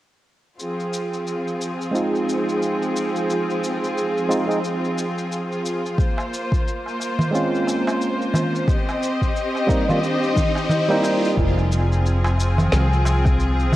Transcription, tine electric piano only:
1.91 G#3 C4 D#4
1.96 F4
4.29 G#3 C4 D#4 F4
4.48 G#3 C4 D#4 G#4
7.31 G#3 C4 C#4
7.35 F4
9.67 G3 A#3 C4 D#4
9.88 G3 A#3 C4 F4
10.88 G3 A#3 C4 D#4

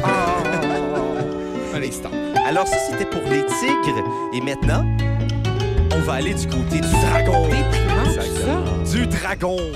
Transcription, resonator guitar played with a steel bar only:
0.08 B4
0.27 A4
0.45 B4
0.62 A4
2.36 A5
2.55 G5
2.72 E5
2.92 C5
3.12 A4
3.31 G4
3.51 E4
3.68 E4
6.94 A5
7.14 E5
7.33 G5
7.51 C5
7.72 A4
7.88 A4

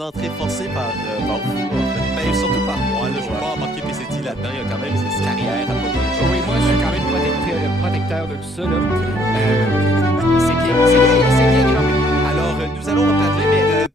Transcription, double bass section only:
0.15 G1
0.41 G1
0.68 G1
0.94 G1
1.20 B1
1.46 B1
1.72 C2
1.97 C2
2.23 B1
2.49 B1
2.75 C2
3.01 C2
3.28 D2
3.55 D2
3.82 D2
4.09 D2
4.36 G1
4.62 G1
4.89 G1
5.15 G1
5.41 B1
5.68 B1
5.94 C2
6.20 C2
6.45 B1
6.98 D2
7.53 G1
8.63 D2
8.89 F#1
9.16 A1
9.68 G1
10.20 E1
10.72 B1
11.23 C2
11.77 D2
12.86 G1

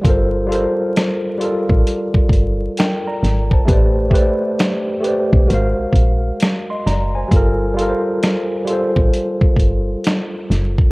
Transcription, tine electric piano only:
0.01 G3 F4
0.06 A4 A#4 C5
0.47 G3 F4 A4
0.53 A#4 C5
1.38 G3 F4
1.42 A4 A#4 D5
2.79 A#4 G5
3.07 D5 A#5
3.53 C5 A5
3.65 A3 G4 B4
3.71 C5 D5
4.10 A3 G4
4.14 B4 C5 D5
5.01 A3 G4 B4
5.07 C5 D5
5.46 G#3 F#4 A#4
5.52 C5 F5
6.70 D#5 C6
6.87 D5 A#5
7.15 C5 G#5
7.28 G3 F4
7.33 A4 A#4
7.74 G3 F4
7.79 A4 A#4
7.89 C5
8.65 G3 F4
8.70 A4 C5

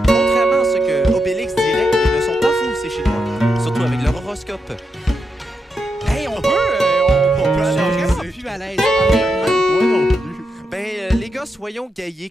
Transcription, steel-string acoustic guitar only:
0.08 F#2 A#3 F#4 C#5
1.07 A#3
1.57 A4
1.73 F#4
1.92 A4
2.06 F#2
2.42 A#4
3.05 G#2
3.40 A#2
3.75 B2
4.08 C#3
5.09 C#4
5.77 G#4
6.10 C#3
6.44 C#5
6.80 C#5
7.11 C#3
7.44 D#3
7.78 F3
8.11 F#2
8.78 A4 C#5
9.12 A#3 E4 A4
9.47 F#4
9.80 A#3
10.14 F#2
11.12 A#3

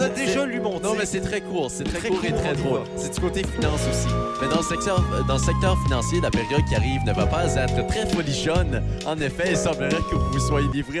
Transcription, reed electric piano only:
0.00 F#3 F#4
0.05 G#4 B4
0.10 D#5
0.17 E5
2.27 F#3 F#4 G#4 B4
2.32 E5
3.58 A#3 F4
3.64 G#4 C5
3.68 D5
3.75 D#5
7.17 F#3 F#4
7.22 G#4 B4
7.26 D#5
7.33 E5
9.43 F#3 F#4 G#4 B4
9.48 C#5
9.54 D#5

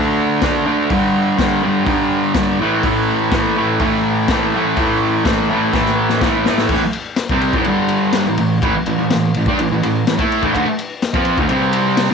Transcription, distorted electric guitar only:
Already playing: D3 A3 D4
0.43 D3 A3 D4
0.66 D3 A3 D4
0.90 G2 D3 G3
1.38 G2 D3 G3
1.63 G2 D3 G3
1.85 G2 D3 G3
2.35 G2 D3 G3
2.59 A2 E3 A3
2.83 A2 E3 A3
3.33 A2 E3 A3
3.56 A2 E3 A3
3.80 A2 E3 A3
4.31 A2 E3 A3
4.56 A2 E3 A3
4.77 A2 E3 A3
5.24 A2 E3 A3
5.50 A2 E3 A3
5.74 A2 E3 A3
6.22 A2 E3 A3
6.46 A2 E3 A3
6.71 A2 E3
6.84 muted distorted electric guitar stroke
7.31 C3 G3 C4
7.55 A2 E3
7.66 G2 D3 G3
8.27 A2 E3
8.38 A2 E3
8.63 A2 E3
8.75 muted distorted electric guitar stroke
8.87 A2 E3
8.98 A2 E3
9.13 A2 E3
9.37 A2 E3
9.48 G3 D4
9.59 A2 E3
9.72 A2 E3
9.83 A2 E3
10.08 A2 E3
10.18 A3 E4 A4
10.41 A2 E3
10.54 D3 A3
10.66 muted distorted electric guitar stroke
11.14 F3 C4 F4
11.39 D3 A3
11.49 C3 G3 C4

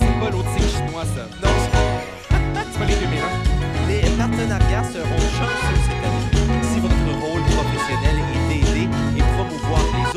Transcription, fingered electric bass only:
0.02 G#1
0.30 G#1
0.74 F#1
1.03 G#1
1.45 G#1
1.74 G#1
2.31 F#1
2.76 F#1
3.04 B1
3.32 A1
3.46 F#1
3.74 E1
4.18 A1
4.31 F#1
4.47 G1
4.61 G#1
5.04 G#1
5.33 B1
5.61 C#2
5.76 B1
6.04 G#1
6.33 C#2
6.62 F1
6.91 F#1
7.34 F#1
7.62 B1
7.91 A1
8.33 E1
8.77 A1
8.90 F#1
9.05 G1
9.19 G#1
9.63 G#1
9.92 B1

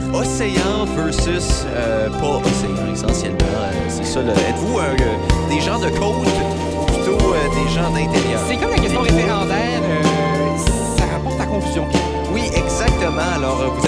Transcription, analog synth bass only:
Already playing: C2
0.56 C2
1.19 G1
1.50 C2
2.45 C2
3.09 F2
3.40 E2
4.98 F2
5.30 E2
6.88 F2
7.20 E2
8.78 F2
9.09 E2
10.67 A1
10.98 D2
12.57 A1
12.88 D2

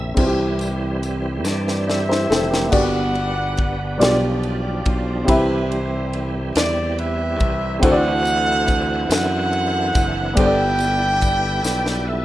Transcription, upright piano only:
Already playing: C3 C4 E4 G4
0.14 C3 C4 E4
0.20 F4
0.27 G4
1.87 D5
2.09 E4 C5
2.30 C4 A4
2.50 A#3 G4
2.70 G2 B3 D4 F#4 G4 D5
3.98 B2 G3 D4 F4 G4 D5
5.24 C3 C4 E4 G4
5.29 E5 B5
7.79 D3 C4 E4 F#4
7.84 A4 C5
7.92 D5
10.33 G2 B3 D4 G4
10.38 A4 C5
10.45 D5

